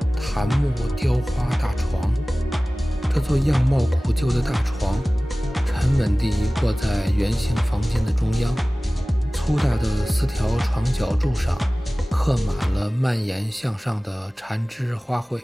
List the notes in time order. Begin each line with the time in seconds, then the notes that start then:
Already playing: D#4 F#4 G#4 C#5 F#5
0.01 D#2 D#5, kick, closed hi-hat
0.14 D#3, closed hi-hat
0.26 D#1 C#2, open hi-hat
0.39 C#3, closed hi-hat
0.51 D#1, kick, clap, closed hi-hat
0.77 D#1 D#2, open hi-hat
0.89 F#2, closed hi-hat
1.02 D#2, kick, closed hi-hat
1.15 D#3, closed hi-hat
1.27 D#1, cross-stick, open hi-hat
1.40 C#3, closed hi-hat
1.52 kick, clap, closed hi-hat
1.65 C#2, cross-stick
1.78 D#1 D#2, open hi-hat
1.90 D#2, closed hi-hat
2.03 A#2, kick, closed hi-hat
2.16 D#3, closed hi-hat
2.28 D#1 D#2, cross-stick, open hi-hat
2.41 closed hi-hat
2.53 C#2, kick, clap, closed hi-hat
2.66 closed hi-hat
2.79 D#1 D#2, open hi-hat
2.91 C#2, open hi-hat
3.04 D#3, kick, clap, closed hi-hat
3.16 D#1, cross-stick, closed hi-hat
3.29 D#1 A#2 G#5, open hi-hat
3.42 D#2, kick, closed hi-hat
3.54 C#2, kick, clap, closed hi-hat
3.67 D#2, closed hi-hat
3.79 D#2 D#3, open hi-hat
3.92 D#2, cross-stick, closed hi-hat
4.04 D#2 A#4, kick, closed hi-hat, shekere
4.17 D#3, closed hi-hat
4.29 D#1 D#3, open hi-hat, shekere
4.42 C#3, closed hi-hat, shekere
4.55 D#1, kick, clap, closed hi-hat, shekere
4.80 D#1 D#2, open hi-hat, shekere
4.93 F#2, closed hi-hat, shekere
5.05 D#2, kick, closed hi-hat, shekere
5.18 D#3, closed hi-hat
5.30 D#1, cross-stick, open hi-hat, shekere
5.43 C#3, closed hi-hat, shekere
5.56 kick, clap, closed hi-hat, shekere
5.68 C#2, cross-stick
5.81 D#1 D#2, open hi-hat, shekere
5.94 D#2, closed hi-hat, shekere
6.06 A#2, kick, closed hi-hat, shekere
6.19 D#3, closed hi-hat
6.31 D#1 D#2, open hi-hat, shekere
6.44 closed hi-hat, shekere
6.56 C#2, kick, clap, closed hi-hat, shekere
6.82 D#1 D#2, open hi-hat, shekere
6.94 C#2, closed hi-hat, shekere
7.07 D#3, kick, closed hi-hat, shekere
7.20 D#1, closed hi-hat
7.32 D#1 A#2, open hi-hat, shekere
7.45 D#2, closed hi-hat, shekere
7.57 C#2, kick, clap, closed hi-hat, shekere
7.70 D#2
7.83 D#1 D#3, open hi-hat, shekere
7.95 D#2, cross-stick, closed hi-hat, shekere
8.08 D#2 G#4, kick, closed hi-hat, shekere
8.21 D#3, closed hi-hat
8.33 D#1 D#3, open hi-hat, shekere
8.46 C#3, closed hi-hat, shekere
8.58 D#1, kick, clap, closed hi-hat, shekere
8.83 D#1 D#2, open hi-hat, shekere
8.96 F#2, closed hi-hat, shekere
9.09 D#2, kick, closed hi-hat, shekere
9.21 D#3, closed hi-hat
9.34 D#1, cross-stick, open hi-hat, shekere
9.46 C#3, closed hi-hat, shekere
9.59 kick, clap, closed hi-hat, shekere
9.72 C#2, cross-stick
9.84 D#1 D#2, open hi-hat, shekere
9.97 D#2, closed hi-hat, shekere
10.10 A#2, kick, closed hi-hat, shekere
10.22 D#3, closed hi-hat
10.35 D#1 D#2, open hi-hat, shekere
10.48 closed hi-hat, shekere
10.60 C#2, kick, clap, closed hi-hat, shekere
10.73 closed hi-hat
10.85 D#1 D#2, open hi-hat, shekere
10.98 C#2, closed hi-hat, shekere
11.11 D#3, kick, closed hi-hat, shekere
11.23 D#1, cross-stick, closed hi-hat
11.35 D#1 C#2 C#6, open hi-hat, shekere
11.48 F2, closed hi-hat, shekere
11.60 F#3, kick, clap, closed hi-hat, shekere
11.74 D#3
11.86 D#1 A#2, open hi-hat, shekere
11.99 D#2, cross-stick, closed hi-hat, shekere
12.11 D#2 A#4, kick, closed hi-hat, shekere
12.24 D#3, closed hi-hat
12.37 D#1 D#3, open hi-hat, shekere
12.49 C#3, closed hi-hat, shekere
12.61 D#1, kick, clap, closed hi-hat, shekere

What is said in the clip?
檀木雕花大床。这座样貌古旧的大床，沉稳地卧在圆形房间的中央。粗大的四条床脚柱上。刻满了蔓延向上的缠枝花卉。